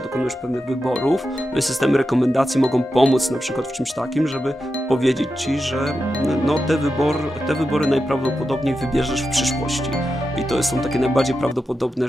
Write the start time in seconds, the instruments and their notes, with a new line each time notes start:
Already playing: grand piano C5
0.12 grand piano G#4 C5
0.26 grand piano F5
0.54 grand piano D#5
0.68 marimba C4
0.82 grand piano C5 D#5
0.96 xylophone D#5, grand piano F5
1.10 grand piano C5
1.24 marimba C4, grand piano G#4 G#5
1.38 grand piano C4, xylophone D#5
1.52 grand piano A#4
1.66 grand piano C5
1.80 grand piano G4 C5
1.94 grand piano F5
2.22 grand piano D#5
2.36 marimba C4
2.50 grand piano C5 D#5
2.64 xylophone D#5, grand piano F5
2.78 grand piano C5
2.92 marimba C4, grand piano G4 G5
3.06 grand piano C4, xylophone D#5
3.20 grand piano A#4
3.34 grand piano C5
3.48 grand piano G4 C5
3.62 grand piano F5
3.90 grand piano D#5
4.04 marimba C4
4.18 grand piano C5 D#5
4.32 xylophone D#5, grand piano F5
4.46 grand piano C5
4.60 marimba C4, grand piano G4 G5
4.74 grand piano C4, xylophone D#5
4.88 grand piano A#4
5.02 grand piano C5
5.16 double bass F2, violin section D#4 G#4, grand piano C5 D5
5.30 grand piano F4 F5
5.45 grand piano G#4, xylophone D#5
5.58 grand piano D#5
5.73 marimba C4, grand piano C5 D5
5.87 grand piano D#5, xylophone F5
6.00 marimba G#3, grand piano C5 F5
6.14 grand piano D5, xylophone D#5
6.28 marimba C4, grand piano G#5
6.42 grand piano F4 D5
6.57 marimba D#3, grand piano C4 C5, xylophone D#5
6.71 grand piano D#5
6.85 grand piano C5 D5
6.98 grand piano F4 F5
7.13 grand piano G#4, xylophone D#5
7.26 grand piano D#5
7.40 marimba C4, grand piano C5 D5
7.54 grand piano D#5, xylophone F5
7.68 marimba G#3, grand piano C5 F5
7.83 grand piano D5, xylophone D#5
7.97 marimba C4, grand piano G#5
8.11 grand piano F4 D5
8.24 marimba D#3, grand piano C4 C5, xylophone D#5
8.38 grand piano D#5
8.52 double bass C2, violin section D4 G4, grand piano D5
8.66 grand piano G4 G5
8.81 grand piano C5, xylophone F5
8.94 grand piano F5
9.08 marimba D4, grand piano D5
9.22 grand piano F5, xylophone G5
9.36 marimba C4, grand piano D5 G5
9.51 grand piano D5, xylophone F5
9.65 marimba D4, grand piano C6
9.78 grand piano G4 D5
9.93 marimba F3, grand piano C4 C5, xylophone F5
10.07 grand piano F5
10.21 grand piano D5
10.35 grand piano G4 G5
10.49 grand piano C5, xylophone F5
10.63 grand piano F5
10.77 marimba D4, grand piano D5
10.91 grand piano F5, xylophone G5
11.05 marimba C4, grand piano D5 G5
11.19 grand piano D5, xylophone F5
11.33 marimba D4, grand piano C6
11.47 grand piano G4 D5